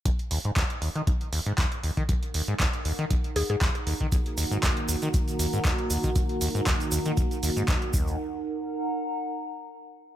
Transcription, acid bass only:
X:1
M:4/4
L:1/16
Q:"Swing 16ths" 1/4=118
K:Ebm
V:1 name="Acid bass" clef=bass
E,, z E,, A,, E,, z E,, E, E,, z E,, A,, E,, z E,, E, | E,, z E,, A,, E,, z E,, E, E,, z E,, A,, E,, z E,, E, | E,, z E,, A,, E,, z E,, E, E,, z E,, A,, E,, z E,, E, | E,, z E,, A,, E,, z E,, E, E,, z E,, A,, E,, z E,,2 |
z16 |]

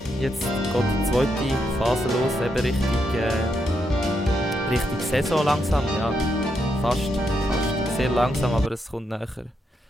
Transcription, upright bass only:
X:1
M:4/4
L:1/8
Q:"Swing" 1/4=166
K:Gm
V:1 name="Upright bass" clef=bass
C,, z (3B,,, G,,, E,,, G,,,2 B,,,2 | ^C,,2 A,,, z ^A,,,2 =C,,2 | D,,2 E,,2 F,,2 G,,2 | B,, z A,,2 G,,2 F,,2 |
(3E,, D,, B,,, D,,2 C,,2 B,,,2 | G,,,2 A,,,2 B,,,2 C,,2 |]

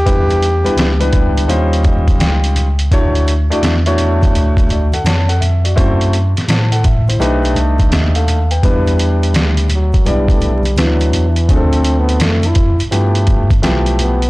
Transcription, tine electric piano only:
X:1
M:4/4
L:1/16
Q:"Swing 16ths" 1/4=84
K:Em
V:1 name="Tine electric piano" clef=bass
E,,3 ^C,, C,,4 ^D,,4 C,,4 | D,,3 E,, E,,4 D,,3 z =F,,4 | F,,3 A,, A,,4 B,,,2 C,,2 ^D,,4 | E,,4 D,,3 B,,, B,,,4 D,,2 E,,2 |
D,,4 =F,,3 G,, G,,4 B,,,4 |]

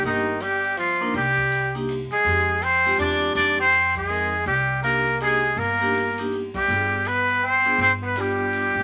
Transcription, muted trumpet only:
X:1
M:3/4
L:1/16
Q:"Swing" 1/4=162
K:Cm
V:1 name="Muted trumpet"
E4 G4 F4 | G6- G z3 A2- | A4 c4 d4 | d2 c4 A6 |
G4 B4 A4 | B6- B z3 G2- | G4 =B4 c4 | c2 =B2 G8 |]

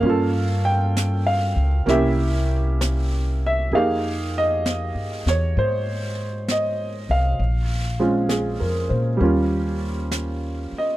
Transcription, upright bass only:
X:1
M:4/4
L:1/8
Q:"Swing" 1/4=66
K:Fm
V:1 name="Upright bass" clef=bass
G,,3 D,, C,,4 | F,,2- (3F,, G,, =E,, A,,3 C,, | B,,,2- (3B,,, F,, B,, E,,3 z |]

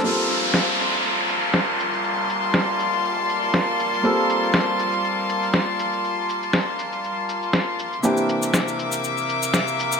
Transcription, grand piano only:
X:1
M:4/4
L:1/8
Q:"Swing 16ths" 1/4=120
K:Gdor
V:1 name="Grand piano"
[G,B,CFA]8- | [G,B,CFA]8 | [G,B,CFA]8- | [G,B,CFA]8 |
[E,B,CDG]8 |]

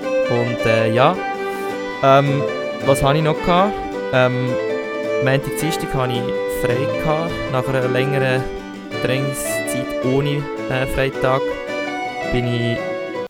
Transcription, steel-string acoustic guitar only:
X:1
M:6/8
L:1/16
Q:3/8=109
K:G
V:1 name="Steel-string acoustic guitar"
[CDGc]2 [CDGc]2 [CDGc] [DGc] [CDGc]2 [CDGc]2 [CDGc] [DGc] | [G,B,DG]2 [G,B,DG]2 [G,B,DG] [B,DG] [G,B,DG]2 [G,B,DG]2 [G,B,DG] [B,DG] | [D,,A,,D,A,CF]2 [D,A,CF]2 [D,A,CF] [D,A,CF] [D,,A,,D,A,CF]2 [D,A,CF]2 [D,A,CF] [D,A,CF] | [G,B,DG]2 [G,B,DG]2 [G,B,DG] [B,DG] [G,B,DG]2 [G,B,DG]2 [G,B,DG] [B,DG] |
[A,,A,CEA]2 [A,CEA]2 [A,CEA] [CEA] [A,,A,CEA]2 [A,CEA]2 [A,CEA] [CEA] | [G,B,DG]2 [G,B,DG]2 [G,B,DG] [B,DG] [G,B,DG]2 [G,B,DG]2 [G,B,DG] [B,DG] | [A,,E,A,CE]2 [E,A,CE]2 [E,A,CE] [A,CE] [A,,E,A,CE]2 [E,A,CE]2 [E,A,CE] [A,CE] | [G,B,DG]2 [G,B,DG]2 [G,B,DG] [B,DG] [G,B,DG]2 [G,B,DG]2 [G,B,DG] [B,DG] |
[K:D] [D,,A,,D,A,DF] [D,A,DF]2 [D,A,DF] [D,A,DF]2 [D,,A,,D,A,DF] [D,A,DF]2 [D,A,DF] [D,A,DF]2 | [A,,A,CEA] [CEA]2 [CEA] [A,CEA]2 [A,,A,CEA] [CEA]2 [CEA] [A,CEA]2 | [B,DFB] [DFB]2 [DFB] [B,DFB]2 [B,DFB] [DFB]2 [DFB] [B,DFB]2 | [E,G,B,EF] [B,EF]2 [B,EF] [G,B,EF]2 [E,G,B,EF] [B,EF]2 [B,EF] [G,B,EF]2 |]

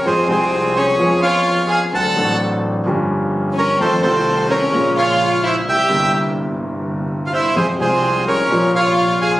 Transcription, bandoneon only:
X:1
M:4/4
L:1/16
Q:1/4=128
K:Fm
V:1 name="Bandoneon"
[Ac]2 [Ac]4 [Ad]4 [df]4 [fa]2 | [^f=a]4 z8 z2 [Bd]2 | [=Ac]2 [Ac]4 [Bd]4 [df]4 [c=e]2 | [=eg]4 z8 z3/2 f/2 [ce]2 |
[Ac]2 [Ac]4 [Bd]4 [df]4 [fa]2 |]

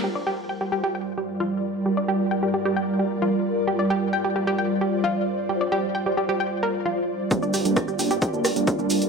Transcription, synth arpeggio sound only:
X:1
M:4/4
L:1/16
Q:1/4=132
K:Gm
V:1 name="Synth arpeggio sound"
G d G z g G G G g z G z F z3 | G d G z g G G G g z G z F z3 | G d G z g G G G g z G z F z3 | G d G z g G G G g z B z F z3 |
G d G z g G G G g z G z F z3 |]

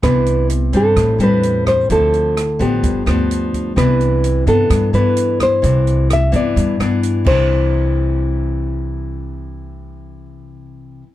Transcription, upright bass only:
X:1
M:4/4
L:1/8
Q:1/4=129
K:C
V:1 name="Upright bass" clef=bass
C,,3 G,, A,,, E,,3 | D,,3 A,,, G,,, D,,3 | C,,3 G,, G,, G,,3 | C,,3 G,, G,, G,,2 C,,- |
C,,8- | C,,8 |]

